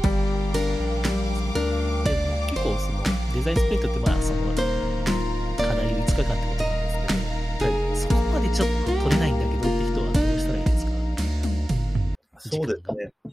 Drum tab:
RD |x-x-x-x-x-x-x-x-|x-x-x-x-x-x-x-x-|x-xxx-x-x-x-xxx-|
SD |----o-------o---|----o-------o---|----o-------o---|
T1 |----------------|----------------|-------------o--|
T2 |----------------|----------------|--------------o-|
FT |----------------|----------------|---------------o|
BD |o-------o-----o-|o-------o-------|o-------o-o-----|